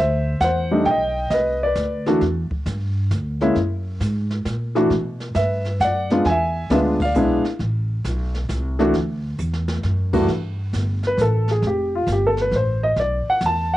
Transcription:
0.00 0.39 D2 medium
0.00 0.40 C5 medium
0.00 0.43 E5 medium
0.40 0.85 E2 medium
0.40 0.85 C5 medium
0.40 0.88 F#5 medium
0.40 kick soft
0.40 snare medium
0.40 hi-hat pedal medium
0.71 0.85 G3 medium
0.71 0.85 A3 medium
0.71 0.85 D4 medium
0.71 0.85 D#4 medium
0.85 1.29 B1 medium
0.85 1.28 G5 medium
0.85 brush sweep soft
0.85 kick soft
0.85 snare soft
0.90 1.29 D#5 medium
1.30 1.75 C2 medium
1.30 1.61 B4 medium
1.30 1.62 D#5 medium
1.30 kick soft
1.30 snare medium
1.30 hi-hat pedal medium
1.63 2.06 B4 medium
1.63 2.04 D5 medium
1.75 2.20 D2 medium
1.75 kick soft
1.75 snare medium
1.75 hi-hat pedal soft
2.06 2.20 E3 medium
2.06 2.20 A3 medium
2.06 2.20 D4 medium
2.06 2.21 F#4 medium
2.06 snare soft
2.21 2.49 E2 medium
2.21 brush sweep soft
2.21 kick soft
2.21 snare soft
2.51 muted upright bass stroke soft
2.51 kick medium
2.66 3.10 G2 loud
2.66 kick soft
2.66 snare medium
2.66 hi-hat pedal soft
3.11 3.55 D2 loud
3.11 kick soft
3.11 snare medium
3.11 hi-hat pedal soft
3.41 3.55 G#3 medium
3.41 3.55 A#3 medium
3.41 3.55 C#4 medium
3.41 3.55 E4 medium
3.41 snare soft
3.55 3.99 F#2 medium
3.55 brush sweep medium
3.55 kick soft
3.55 snare soft
4.00 4.44 G#2 medium
4.00 kick soft
4.00 snare medium
4.00 hi-hat pedal medium
4.30 snare soft
4.45 4.89 A#2 medium
4.45 kick soft
4.45 snare medium
4.45 hi-hat pedal medium
4.75 4.89 E3 medium
4.75 4.89 A3 medium
4.75 4.90 D4 medium
4.75 4.90 F#4 medium
4.75 snare soft
4.90 5.34 B2 medium
4.90 brush sweep soft
4.90 kick soft
4.90 snare soft
5.20 snare soft
5.35 5.79 G2 medium
5.35 5.79 B4 medium
5.35 5.77 E5 medium
5.35 kick soft
5.35 snare medium
5.35 hi-hat pedal medium
5.65 snare soft
5.80 6.24 F#2 medium
5.80 6.27 F#5 medium
5.80 kick soft
5.80 snare medium
5.80 hi-hat pedal medium
5.85 6.24 D5 medium
6.10 6.24 G#3 medium
6.10 6.24 B3 medium
6.10 6.24 D4 medium
6.10 6.25 F4 medium
6.10 snare soft
6.25 6.69 E2 medium
6.25 6.72 G#5 loud
6.25 brush sweep soft
6.25 kick soft
6.25 snare soft
6.30 6.69 E5 medium
6.70 7.14 D2 medium
6.70 6.98 G#3 medium
6.70 6.97 B3 medium
6.70 6.98 D4 medium
6.70 6.98 F4 medium
6.70 6.78 E5 medium
6.70 kick soft
6.70 snare medium
6.70 hi-hat pedal medium
6.75 6.81 B4 medium
7.00 7.43 F5 medium
7.00 kick medium
7.00 crash medium
7.05 7.45 D5 medium
7.15 7.43 B1 medium
7.15 7.42 G#3 medium
7.15 7.42 B3 medium
7.15 7.42 D4 medium
7.15 7.43 E4 medium
7.15 hi-hat pedal medium
7.44 muted upright bass stroke soft
7.44 snare soft
7.59 8.03 A1 medium
7.59 brush sweep soft
7.59 kick soft
7.59 snare soft
8.04 8.48 B1 loud
8.04 kick soft
8.04 snare medium
8.04 hi-hat pedal medium
8.34 snare soft
8.49 8.93 C2 medium
8.49 kick soft
8.49 snare medium
8.49 hi-hat pedal medium
8.79 8.93 E3 medium
8.79 8.93 A3 medium
8.79 8.93 D4 medium
8.79 8.93 F#4 medium
8.79 snare soft
8.94 9.37 D2 medium
8.94 brush sweep soft
8.94 kick soft
8.94 snare soft
9.38 9.82 E2 medium
9.38 hi-hat pedal medium
9.53 snare medium
9.68 snare medium
9.83 10.27 F#2 medium
9.83 snare medium
10.13 10.27 G2 medium
10.13 10.27 E3 medium
10.13 10.27 A3 medium
10.13 10.27 D4 medium
10.13 10.27 F#4 medium
10.13 kick medium
10.13 crash medium
10.28 10.72 G2 medium
10.28 brush sweep soft
10.28 kick soft
10.28 snare soft
10.73 11.17 G1 medium
10.73 kick soft
10.73 snare medium
10.73 hi-hat pedal medium
11.03 11.20 B4 medium
11.03 snare soft
11.17 11.61 A1 medium
11.17 11.49 A4 medium
11.17 kick soft
11.17 snare medium
11.17 hi-hat pedal soft
11.48 11.64 G#4 medium
11.48 snare soft
11.62 12.06 F1 medium
11.62 brush sweep soft
11.62 kick soft
11.62 snare soft
11.67 11.94 G4 medium
11.95 12.09 F4 medium
12.07 12.50 G1 medium
12.07 kick soft
12.07 snare medium
12.07 hi-hat pedal medium
12.12 12.25 G4 medium
12.27 12.39 A4 medium
12.37 snare soft
12.41 12.54 B4 medium
12.51 12.95 A1 medium
12.51 kick soft
12.51 snare soft
12.56 12.83 C5 medium
12.83 12.97 D#5 medium
12.96 13.24 B1 medium
12.96 13.27 D5 medium
12.96 brush sweep medium
12.96 kick soft
12.96 snare soft
13.26 13.43 F#5 medium
13.26 muted upright bass stroke soft
13.41 13.76 E2 medium
13.41 kick soft
13.41 snare medium
13.41 hi-hat pedal medium
13.46 13.73 A5 medium

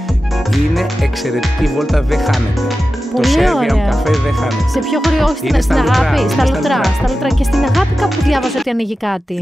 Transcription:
0.00 0.82 F#3 medium
0.00 1.85 F4 medium
0.00 0.82 C#5 medium
0.00 0.82 G#5 medium
0.00 0.82 A#5 medium
0.08 0.40 G#1 loud
0.08 5.23 A#3 medium
0.08 3.44 C#4 medium
0.08 2.54 D#4 medium
0.08 3.44 F#4 medium
0.08 kick loud
0.08 closed hi-hat medium
0.23 0.28 G#5 medium
0.28 0.42 F4 medium
0.28 0.42 F#4 medium
0.28 1.89 A#4 medium
0.28 0.42 A#4 medium
0.28 0.42 C#5 medium
0.28 0.40 G#5 medium
0.28 open hi-hat loud
0.45 1.08 G#2 medium
0.45 cross-stick medium
0.45 closed hi-hat medium
0.54 kick loud
0.54 clap loud
0.54 closed hi-hat medium
0.68 kick medium
0.76 0.87 F4 medium
0.76 0.87 F#4 medium
0.76 0.87 A#4 medium
0.76 0.87 C#5 medium
0.76 open hi-hat loud
0.91 clap medium
0.91 closed hi-hat soft
0.99 1.08 G#5 medium
0.99 kick loud
0.99 closed hi-hat medium
1.13 1.19 G#5 medium
1.13 cross-stick medium
1.22 open hi-hat loud
1.36 1.81 G#5 medium
1.44 kick loud
1.44 clap loud
1.44 closed hi-hat medium
1.58 1.65 D#1 loud
1.66 open hi-hat loud
1.81 closed hi-hat soft
1.89 2.21 G#1 loud
1.89 5.24 B3 medium
1.89 6.11 G#4 medium
1.89 kick loud
1.89 closed hi-hat medium
1.97 6.11 D#5 medium
2.12 2.28 B3 medium
2.12 2.28 C#4 medium
2.12 2.28 F#4 medium
2.12 2.28 A#4 medium
2.12 open hi-hat loud
2.26 2.88 G#2 medium
2.26 cross-stick medium
2.26 closed hi-hat medium
2.34 kick loud
2.34 clap loud
2.34 closed hi-hat medium
2.49 kick medium
2.57 2.73 B3 medium
2.57 2.73 C#4 medium
2.57 2.73 F#4 medium
2.57 2.73 B4 loud
2.57 open hi-hat loud
2.71 2.76 B5 medium
2.71 clap medium
2.79 2.89 B5 medium
2.79 kick loud
2.79 closed hi-hat medium
2.94 cross-stick medium
2.94 open hi-hat medium
3.02 open hi-hat loud
3.24 3.39 B5 medium
3.24 kick loud
3.24 clap loud
3.24 closed hi-hat medium
3.39 3.45 D#1 loud
3.47 5.92 C#4 medium
3.47 7.27 D#4 medium
3.47 8.17 F4 medium
3.47 open hi-hat loud
3.70 4.01 G#1 loud
3.70 kick loud
3.70 closed hi-hat medium
3.92 4.03 B3 medium
3.92 4.03 D#4 medium
3.92 4.03 F4 medium
3.92 4.03 A#4 medium
3.92 open hi-hat loud
4.06 4.69 G#2 medium
4.06 4.49 C#6 medium
4.06 cross-stick medium
4.06 closed hi-hat medium
4.15 5.93 F5 medium
4.15 kick loud
4.15 clap loud
4.15 closed hi-hat medium
4.29 kick medium
4.37 4.48 B3 medium
4.37 4.48 D#4 medium
4.37 4.48 F4 medium
4.37 4.48 A#4 medium
4.37 open hi-hat loud
4.51 4.81 B5 medium
4.51 clap medium
4.60 kick loud
4.60 closed hi-hat medium
4.74 cross-stick medium
4.82 5.33 B5 loud
4.82 open hi-hat loud
5.05 kick loud
5.05 clap loud
5.05 closed hi-hat medium
5.19 5.25 D#1 loud
5.27 7.69 F#3 medium
5.27 8.62 A#3 medium
5.27 7.28 G#4 medium
5.27 open hi-hat loud
5.50 5.82 G#1 loud
5.50 kick loud
5.50 closed hi-hat medium
5.54 7.69 C#5 loud
5.54 7.69 G#5 medium
5.72 5.88 D#4 medium
5.72 5.88 F4 medium
5.72 5.88 G#4 medium
5.72 5.88 A#4 medium
5.72 open hi-hat loud
5.86 6.49 G#2 medium
5.86 7.69 A#5 medium
5.86 cross-stick medium
5.86 closed hi-hat medium
5.95 kick loud
5.95 clap loud
5.95 closed hi-hat medium
6.09 kick medium
6.18 6.34 D#4 medium
6.18 6.34 F4 medium
6.18 6.34 G#4 medium
6.18 6.34 C#5 loud
6.18 open hi-hat loud
6.32 6.37 A#5 medium
6.32 clap medium
6.40 6.49 A#5 medium
6.40 kick loud
6.40 closed hi-hat medium
6.54 cross-stick medium
6.54 open hi-hat medium
6.63 open hi-hat loud
6.85 7.00 A#5 loud
6.85 kick loud
6.85 clap loud
6.85 closed hi-hat medium
7.00 7.06 D#1 loud
7.08 open hi-hat loud
7.30 7.62 G#1 loud
7.30 8.62 C#4 medium
7.30 8.59 D#4 medium
7.30 8.20 F#4 medium
7.30 kick loud
7.30 closed hi-hat medium
7.45 7.50 G#5 medium
7.53 7.64 F4 medium
7.53 7.64 F#4 medium
7.53 7.64 A#4 medium
7.53 7.64 C#5 medium
7.53 7.62 G#5 medium
7.53 open hi-hat loud
7.67 8.18 G#2 medium
7.67 8.59 A#4 medium
7.67 cross-stick medium
7.67 closed hi-hat medium
7.75 kick loud
7.75 clap loud
7.75 closed hi-hat medium
7.90 kick medium
7.98 8.09 F4 medium
7.98 8.09 F#4 medium
7.98 8.09 A#4 medium
7.98 8.09 C#5 medium
7.98 open hi-hat loud
8.12 clap medium
8.12 closed hi-hat soft
8.20 8.62 F#3 medium
8.20 8.62 F4 medium
8.20 8.62 G#4 medium
8.20 8.30 G#5 medium
8.20 kick loud
8.20 closed hi-hat medium
8.31 8.62 G#5 medium
8.35 8.40 G#5 medium
8.35 cross-stick medium
8.43 8.62 C#5 medium
8.43 snare medium
8.43 open hi-hat loud
8.57 8.62 G#5 loud
8.57 snare medium

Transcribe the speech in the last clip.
Είναι εξαιρετική βόλτα, δεν χάνεται. Πολύ το Serbian ωραία. καφέ δεν χάνεται. Σε ποιο χωριό, όχι στην, Είναι στην στα Λουτρά, αγάπη, είναι στα στα λουτρά. Λουτρά. Στα λουτρά. Είναι- Και στην αγάπη κάπου διάβαζα ότι ανοίγει κάτι.